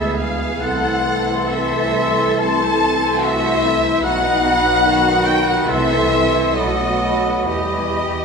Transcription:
0.00 0.61 D2 medium
0.00 0.57 E3 medium
0.00 0.45 G#3 medium
0.00 0.20 B3 medium
0.00 0.45 B3 medium
0.00 0.59 G#4 medium
0.00 0.19 A4 medium
0.00 0.20 B4 medium
0.00 0.18 E5 loud
0.00 0.18 E5 medium
0.00 0.21 E5 medium
0.00 0.38 B5 medium
0.19 0.40 G#3 medium
0.19 0.60 G#4 medium
0.19 0.41 G#4 medium
0.19 0.61 F5 medium
0.19 0.49 F5 medium
0.19 0.61 F5 medium
0.40 0.61 B3 medium
0.40 0.62 B4 medium
0.59 4.00 C2 medium
0.59 4.55 E3 medium
0.59 1.46 A3 medium
0.59 0.81 C4 medium
0.59 1.46 E4 medium
0.59 3.74 A4 medium
0.59 0.81 A4 medium
0.59 1.04 A4 medium
0.59 1.18 F#5 medium
0.59 1.47 F#5 loud
0.59 1.46 F#5 medium
0.59 4.00 C6 medium
0.83 1.04 E4 medium
0.83 1.04 C5 medium
1.02 1.25 C4 medium
1.02 1.25 A4 medium
1.02 3.20 A4 medium
1.24 1.46 E4 medium
1.24 1.46 C5 medium
1.47 2.37 A3 medium
1.47 1.67 C4 medium
1.47 2.37 E4 medium
1.47 1.67 A4 medium
1.47 2.37 E5 medium
1.47 2.41 E5 loud
1.51 2.41 E5 loud
1.69 1.92 E4 medium
1.69 1.93 C5 medium
1.93 2.16 C4 medium
1.93 2.16 A4 medium
2.17 2.39 E4 medium
2.17 2.39 C5 medium
2.39 3.23 A3 medium
2.39 2.60 C4 medium
2.39 3.22 E4 medium
2.39 2.59 A4 medium
2.39 3.24 A5 loud
2.39 3.25 A5 loud
2.61 2.82 E4 medium
2.61 2.83 C5 medium
2.81 3.03 C4 medium
2.81 3.02 A4 medium
3.03 3.24 E4 medium
3.03 3.24 C5 medium
3.22 4.03 A3 medium
3.22 3.43 C4 medium
3.22 4.03 E4 medium
3.22 3.64 F#4 loud
3.22 3.43 A4 medium
3.22 4.02 E5 loud
3.22 4.05 E5 loud
3.46 3.65 E4 medium
3.46 3.65 C5 medium
3.63 3.84 C4 medium
3.63 4.05 E4 medium
3.63 3.84 A4 medium
3.85 4.04 E4 medium
3.85 4.04 C5 medium
4.02 5.65 B1 loud
4.02 5.68 F#3 loud
4.02 4.23 B3 medium
4.02 5.64 D#4 loud
4.02 4.85 D#4 loud
4.02 5.69 F#4 loud
4.02 4.23 F#4 medium
4.02 5.26 F#5 loud
4.02 5.27 F#5 loud
4.02 5.25 F#5 loud
4.02 5.68 B5 loud
4.24 4.44 D#4 medium
4.24 4.44 B4 medium
4.45 4.65 B3 medium
4.45 4.65 F#4 medium
4.63 4.85 D#4 medium
4.63 4.85 B4 medium
4.85 5.70 D#3 medium
4.85 5.04 B3 medium
4.85 5.05 F#4 medium
4.85 5.67 F#4 loud
5.06 5.27 D#4 medium
5.06 5.27 B4 medium
5.25 5.47 B3 medium
5.25 5.47 F#4 medium
5.25 5.47 G5 loud
5.25 5.50 G5 loud
5.25 5.48 G5 loud
5.44 5.69 D#4 medium
5.44 5.67 F#5 loud
5.49 5.69 B4 medium
5.49 5.72 F#5 loud
5.49 5.69 F#5 loud
5.64 7.49 A4 loud
5.64 6.54 E5 loud
5.64 6.56 E5 loud
5.69 6.55 C2 medium
5.69 6.55 E3 medium
5.69 6.39 A3 medium
5.69 5.89 C4 medium
5.69 6.39 E4 medium
5.69 5.89 A4 medium
5.69 6.12 A4 medium
5.69 6.57 E5 loud
5.69 6.56 C6 medium
5.91 6.12 E4 medium
5.91 6.12 C5 medium
6.12 6.35 C4 medium
6.12 6.55 E4 medium
6.12 6.34 A4 medium
6.34 6.57 E4 medium
6.34 6.56 C5 medium
6.52 7.48 F#3 medium
6.52 7.47 D#5 medium
6.52 7.48 D#5 medium
6.56 7.50 B1 medium
6.56 7.48 A3 medium
6.56 6.78 A3 medium
6.56 7.48 F#4 medium
6.56 6.78 A4 medium
6.56 7.47 D#5 loud
6.56 8.24 B5 medium
6.81 7.03 B3 medium
6.81 7.03 B4 medium
7.04 7.26 A3 medium
7.04 7.26 A4 medium
7.27 7.50 B3 medium
7.27 7.50 B4 medium
7.47 8.24 E2 medium
7.47 8.24 E3 medium
7.47 8.24 G3 medium
7.47 8.24 G4 medium
7.47 8.24 D#5 medium
7.47 8.24 D#5 loud
7.47 8.15 D#5 medium
7.51 7.73 G3 medium
7.51 8.24 G4 medium
7.51 7.73 G4 medium
7.76 7.99 B3 medium
7.76 8.00 E4 medium
8.02 8.24 G3 medium
8.02 8.24 G4 medium

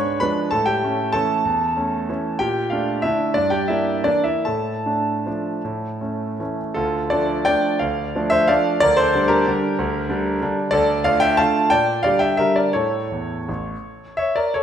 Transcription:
0.00 0.23 G#2 medium
0.00 0.19 G#3 soft
0.00 0.19 D4 soft
0.00 0.21 B4 medium
0.00 0.19 C#5 medium
0.00 0.20 B5 medium
0.00 0.21 C#6 medium
0.20 0.49 F3 soft
0.20 0.50 G#3 soft
0.20 0.50 D4 soft
0.20 0.50 B4 medium
0.20 0.52 B5 loud
0.51 0.82 A2 medium
0.51 0.66 A4 medium
0.51 0.67 A5 medium
0.66 1.11 G4 medium
0.66 1.13 G5 medium
0.83 1.11 A3 soft
0.83 1.12 C#4 medium
1.12 1.42 E3 soft
1.12 1.42 A3 soft
1.12 1.42 C#4 soft
1.12 2.36 A4 medium
1.12 2.40 A5 loud
1.45 1.75 E2 medium
1.77 2.06 A3 soft
1.77 2.06 C#4 soft
2.09 2.38 E3 soft
2.09 2.38 A3 soft
2.09 2.38 C#4 soft
2.39 2.72 A#2 medium
2.39 2.70 G4 medium
2.39 2.71 G5 medium
2.70 3.01 A3 soft
2.70 3.02 D4 soft
2.70 3.02 F4 medium
2.70 3.04 F5 medium
3.02 3.33 D3 soft
3.02 3.33 A3 soft
3.02 3.34 D4 soft
3.02 3.34 E4 medium
3.02 3.35 E5 medium
3.34 3.69 G2 medium
3.34 3.51 D4 medium
3.34 3.52 D5 medium
3.50 3.68 G4 medium
3.50 3.69 G5 medium
3.68 4.03 A#3 soft
3.68 4.03 D4 soft
3.68 4.03 E4 medium
3.68 4.05 E5 medium
4.04 4.43 E3 soft
4.04 4.43 A#3 soft
4.04 4.25 D4 medium
4.04 4.26 D5 medium
4.24 4.45 E4 medium
4.24 4.46 E5 medium
4.45 4.85 A2 soft
4.45 6.55 A4 medium
4.45 6.58 A5 medium
4.86 5.22 A3 soft
4.86 5.23 D4 soft
5.26 5.60 F3 soft
5.26 5.61 A3 soft
5.26 5.61 D4 soft
5.65 6.00 A2 soft
6.01 6.36 A3 soft
6.01 6.36 C#4 soft
6.40 6.73 E3 soft
6.40 6.73 A3 soft
6.40 6.74 C#4 soft
6.74 7.11 D2 medium
6.74 7.09 F4 medium
6.74 7.09 A4 medium
7.10 7.44 F3 soft
7.10 7.44 A3 soft
7.10 7.44 D4 soft
7.10 7.44 A4 medium
7.10 7.44 D5 medium
7.45 7.78 F3 soft
7.45 7.79 A3 soft
7.45 7.79 D4 medium
7.45 7.79 D5 medium
7.45 7.81 G5 loud
7.79 8.14 D2 medium
7.79 8.28 D5 medium
7.79 8.31 F5 medium
8.15 8.47 F3 medium
8.15 8.47 A3 soft
8.15 8.47 D4 medium
8.30 8.48 C5 medium
8.30 8.49 E5 loud
8.48 8.79 F3 medium
8.48 8.80 A3 soft
8.48 8.80 D4 medium
8.48 8.79 D5 medium
8.48 8.81 F5 loud
8.80 9.14 D2 medium
8.80 8.97 A#4 medium
8.80 8.97 D5 loud
8.97 9.28 A4 medium
8.97 9.29 C5 loud
9.15 9.44 D3 medium
9.15 9.44 G3 medium
9.15 9.44 D4 medium
9.28 10.53 G4 medium
9.28 10.56 A#4 loud
9.47 9.75 D3 medium
9.47 9.75 G3 medium
9.47 9.76 D4 medium
9.79 10.08 D2 medium
10.09 10.38 D3 medium
10.09 10.38 G3 medium
10.09 10.39 D4 medium
10.42 10.70 D3 medium
10.42 10.70 G3 medium
10.42 10.71 D4 medium
10.71 11.04 D2 medium
10.71 11.02 A4 medium
10.71 11.04 D5 loud
11.04 11.36 D3 medium
11.04 11.36 A3 medium
11.04 11.36 F4 medium
11.04 11.21 D5 medium
11.04 11.21 F5 loud
11.20 11.37 E5 medium
11.20 11.38 G5 loud
11.37 11.69 D3 medium
11.37 11.69 A3 medium
11.37 11.70 F4 medium
11.37 11.70 F5 medium
11.37 11.71 A5 loud
11.70 12.04 A#2 medium
11.70 12.02 D5 medium
11.70 12.04 G5 loud
12.03 12.36 D3 soft
12.03 12.36 G3 soft
12.03 12.36 G4 medium
12.03 12.20 D5 medium
12.03 12.21 F5 loud
12.19 12.36 E5 medium
12.19 12.38 G5 medium
12.37 12.71 D3 soft
12.37 12.71 G3 soft
12.37 12.71 G4 soft
12.37 12.55 A#4 medium
12.37 12.56 E5 loud
12.56 12.73 A#4 medium
12.56 12.74 D5 medium
12.73 13.01 A2 soft
12.73 13.04 A3 soft
12.73 13.04 E4 soft
12.73 14.16 A4 medium
12.73 14.17 C#5 medium
13.12 13.38 E2 soft
13.49 13.74 A1 medium
14.17 14.36 C#5 medium
14.17 14.37 E5 medium
14.36 14.55 A#4 medium
14.36 14.55 D5 medium
14.54 14.63 A4 medium
14.54 14.63 C#5 medium

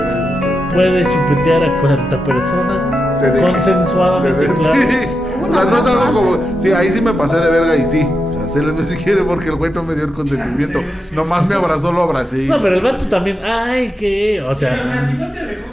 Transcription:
0.00 2.25 C#3 medium
0.00 2.26 F#3 medium
0.00 0.41 B3 medium
0.00 2.25 C#4 medium
0.00 0.42 E5 medium
0.41 0.72 C#4 medium
0.41 1.06 C#5 medium
0.73 1.03 B3 medium
1.04 1.66 B3 medium
1.04 1.36 B4 medium
1.37 1.94 B4 medium
1.67 1.97 C#4 medium
1.98 2.29 D#4 medium
2.29 4.76 C#3 medium
2.29 4.76 A3 medium
2.29 2.91 B3 medium
2.29 7.25 B3 medium
2.29 2.94 C#5 medium
2.92 3.23 C#4 medium
2.92 3.53 E5 medium
3.23 3.53 B3 medium
3.54 4.16 B3 medium
3.54 3.86 E5 medium
3.86 4.44 C#5 medium
4.17 4.47 C#4 medium
4.48 4.78 D#4 medium
4.48 6.63 B4 medium
4.79 7.27 E3 medium
4.79 7.27 G#3 medium
4.79 5.41 B3 medium
5.41 5.72 C#4 medium
5.72 6.03 B3 medium
6.04 6.66 B3 medium
6.66 6.97 C#4 medium
6.97 7.29 D#4 medium
7.29 10.55 E3 medium
7.29 10.55 B3 medium
7.29 7.41 E4 medium
7.29 10.55 G#4 medium
7.29 10.55 E5 medium
7.29 10.55 B5 medium
7.33 11.02 G#4 medium
7.33 11.06 B4 medium
7.41 11.10 E5 medium

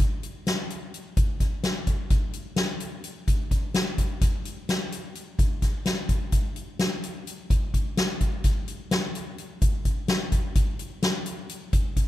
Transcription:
0.00 kick medium
0.00 closed hi-hat medium
0.23 closed hi-hat medium
0.47 snare medium
0.47 closed hi-hat medium
0.70 closed hi-hat medium
0.94 closed hi-hat medium
1.17 kick medium
1.17 closed hi-hat medium
1.40 kick medium
1.40 snare soft
1.40 closed hi-hat medium
1.63 snare medium
1.63 closed hi-hat medium
1.87 kick medium
1.87 closed hi-hat medium
2.10 kick medium
2.10 closed hi-hat medium
2.33 closed hi-hat medium
2.56 snare loud
2.56 closed hi-hat medium
2.80 closed hi-hat medium
3.04 closed hi-hat medium
3.28 kick medium
3.28 closed hi-hat medium
3.51 kick medium
3.51 closed hi-hat medium
3.74 snare loud
3.74 closed hi-hat medium
3.98 kick medium
3.98 closed hi-hat medium
4.21 kick medium
4.21 snare soft
4.21 closed hi-hat medium
4.45 closed hi-hat medium
4.69 snare medium
4.69 closed hi-hat medium
4.92 closed hi-hat medium
5.15 closed hi-hat medium
5.39 kick medium
5.39 closed hi-hat medium
5.62 kick medium
5.62 snare soft
5.62 closed hi-hat medium
5.86 snare medium
5.86 closed hi-hat medium
6.09 kick medium
6.09 closed hi-hat medium
6.32 kick medium
6.32 closed hi-hat medium
6.56 closed hi-hat medium
6.79 snare loud
6.79 closed hi-hat medium
7.03 closed hi-hat medium
7.27 closed hi-hat medium
7.50 kick medium
7.50 closed hi-hat medium
7.74 kick medium
7.74 closed hi-hat medium
7.97 snare loud
7.97 closed hi-hat medium
8.21 kick medium
8.21 closed hi-hat medium
8.44 kick medium
8.44 snare soft
8.44 closed hi-hat medium
8.68 closed hi-hat medium
8.91 snare loud
8.91 closed hi-hat medium
9.15 closed hi-hat medium
9.38 closed hi-hat medium
9.62 kick loud
9.62 closed hi-hat medium
9.85 kick medium
9.85 closed hi-hat medium
10.08 snare loud
10.08 closed hi-hat medium
10.32 kick medium
10.32 closed hi-hat medium
10.55 kick medium
10.55 closed hi-hat medium
10.79 closed hi-hat medium
11.03 snare loud
11.03 closed hi-hat medium
11.26 closed hi-hat medium
11.49 closed hi-hat medium
11.73 kick medium
11.73 closed hi-hat medium
11.96 kick medium
11.96 closed hi-hat medium

